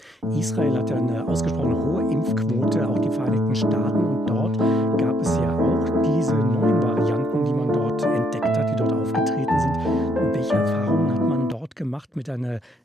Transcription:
grand piano
0.23 A2
0.58 A3 C4 E4
0.93 A3 C4 E4
1.27 E2
1.63 A3 C4 E4
1.96 A3 C4 E4
2.27 A2
2.62 G#3 D4 E4
2.95 G#3 D4 E4
3.27 A2
3.62 G#3 D4 E4
3.94 G#3 D4 E4
4.26 A2
4.59 A3 C4 E4
4.93 A3 C4 E4
5.26 E2
5.58 A3 C4 E4
5.94 A3 C4 E4
6.28 A2
6.62 A3 D4 F4
6.97 A3 D4 F4
7.33 D3
7.69 A3 D4 F4
8.03 A3 D4 F4 D5
8.43 A2 E5
8.80 A3 C4 E4
9.14 A3 C4 E4 G5
9.48 E2 A5
9.85 A3 C4 E4
10.16 A3 C4 E4 C5
10.50 G#2 D5
10.87 B3 E4
11.20 B3 E4

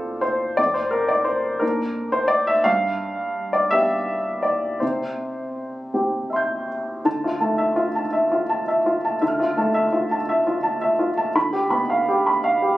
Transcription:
upright piano
Already playing: F2 C4 F4 A4 C5 D5 F5
0.21 C5
0.57 F2 D5
0.74 C5
0.91 A#4
1.08 D5
1.24 C5
1.60 A#3 D4 A#4
2.12 C5
2.28 D5
2.47 E5
2.64 G2 F5
3.53 D5
3.71 B3 G4 E5
4.43 D5
4.80 C3 C5
5.94 C4 G4
6.30 E5 C6
6.36 G6
7.05 D3 A5
7.24 F4
7.40 A3 A5
7.58 E5
7.76 F4
7.95 A5
8.13 E5
8.32 F4
8.49 A5
8.68 E5
8.86 F4
9.05 A5
9.22 D3 E5 A5
9.28 F6
9.40 F4
9.57 A3 A5
9.74 E5
9.93 F4
10.11 A5
10.29 E5
10.47 F4
10.63 A5
10.81 E5
10.99 F4
11.17 A5
11.35 D3 B5
11.53 G4
11.70 B3 B5
11.90 F5
12.08 G4
12.26 B5
12.44 F5
12.62 G4

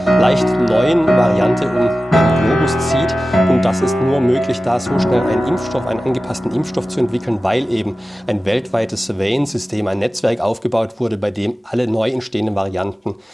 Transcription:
upright piano
0.06 B1 D#5
0.40 D#4 F#4
0.74 D#5
1.07 B1 D#5
1.41 D#4 F#4
1.76 D#5
2.11 E1 E2 E5
2.50 G4
2.90 E5
3.33 F#2 E5
3.81 G4
4.35 E5
4.86 B1
4.95 F#2
5.05 F#3
5.15 B3
5.24 D#4
5.33 F#4

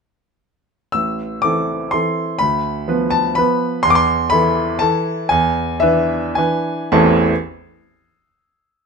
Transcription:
upright piano
0.92 A1 E6
1.42 E3 C4 A4 D6
1.91 E3 C4 A4 C6
2.39 D2 B5
2.88 F3 B3 B4
3.10 A5
3.35 F3 B3 B4 B5
3.83 E2 C6
3.90 D6
3.95 C6
4.30 E3 E4 A4 B5
4.79 E3 E4 A4 A5
5.29 E2 G#5
5.80 E3 D4 B4 E5
6.35 E3 D4 B4 G#5
6.92 A1 E2 E3 A3 C4 E4 A5

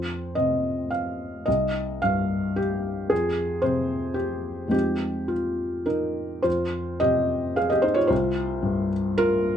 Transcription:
felt piano
Already playing: F2 C5
0.35 C3 D#5
0.90 F5
1.46 C2 D#5
2.02 G2 F5
2.56 G4
3.10 F2 G#4
3.62 C3 C5
4.14 G4
4.68 F2 G#3 C4 D#4 G4
5.28 F4
5.86 D#4 A#4
6.42 F2 F4 C5
7.00 C3 G4 D#5
7.56 G#4 F5
7.70 G4 D#5
7.82 D#4 C5
7.94 F4 C#5
8.07 C2 F4 C5
8.63 G2
9.18 F4 A#4

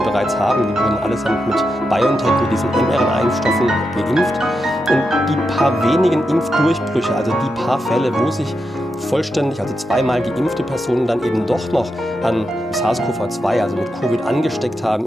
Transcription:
upright piano
Already playing: C#2 C4 D#4 G#4 A4 D#5 A5
0.00 G#3 C4 D#4 C5 G#5 C6
0.24 G#3 C4 D#4 E5 E6
0.50 G#3 C4 D#4 D#5 D#6
0.76 C#2 E5 C#6 E6
1.03 G#3 C#4 E4
1.26 G#3 C#4 E4 F#5 F#6
1.51 G#3 C#4 E4 E5 C#6 E6
1.80 G#3 C#4 E4
2.02 G#3 C#4 E4 D#5 D#6
2.25 F#1 F#2 C#5 A5 C#6
2.51 A3 C#4 E4
2.73 A3 C#4 E4 B4 B5
2.98 A3 C#4 E4 D#5 A5 D#6
3.21 A3 C#4 E4 E5 E6
3.45 A3 C#4 E4 B5 B6
3.68 F#1 F#2 A#5 F#6 A#6
3.95 A#3 D#4
4.17 A#3 D#4 G#5 G#6
4.41 A#3 D#4 F#5 D#6 F#6
4.64 A#3 D#4 A#5 A#6
4.87 A#3 D#4 G#5 G#6
5.11 G1 G2 G5 E6 G6
5.37 A#3 C#4 E4
5.58 A#3 C#4 E4 D#5 D#6
5.81 A#3 C#4 E4 E5 C#6 E6
6.07 A#3 C#4 E4
6.31 A#3 C#4 E4
6.52 G#1 G#2 F5 C6 F6
6.80 G#3 C4 D#4
7.04 G#3 C4 D#4 D#5 D#6
7.30 A#2 C#5 A#5 C#6
7.57 F#3 C#4 F#4 C5 C6
7.85 F#3 C#4 F#4 A#4 A#5
8.13 G#1 G#2 C#5 G#5 C#6
8.45 F3 C#4 G#4
8.74 F3 C#4 G#4
9.02 G#2
9.31 D#3 C4 G#4
9.63 D#3 C4 G#4
9.90 C#2 D#5
10.06 F3
10.19 C#4 C#5
10.30 F4 A#4
10.45 G#4 C5
10.60 C#4
10.71 G#4 A#4
10.86 F4
10.99 G#4
11.11 C#4
11.22 F3 A4
11.37 G#2
11.51 F2
11.63 F3
11.76 D#4
11.88 F4
11.98 D#4 A#4
12.13 F3
12.22 F4 C5
12.38 D#4
12.48 F4 F5
12.63 D#4
12.73 F3 D#5
12.87 C3 F#5
12.99 A#2 F5
13.15 F3
13.27 C#4
13.41 F4
13.51 C#4 C5
13.66 F3
13.76 F4 C#5
13.91 C#4
14.02 F4 D#5
14.17 C#4
14.27 F3 F5
14.42 A#3
14.51 G#2 G#4
14.69 F3
14.83 C#4

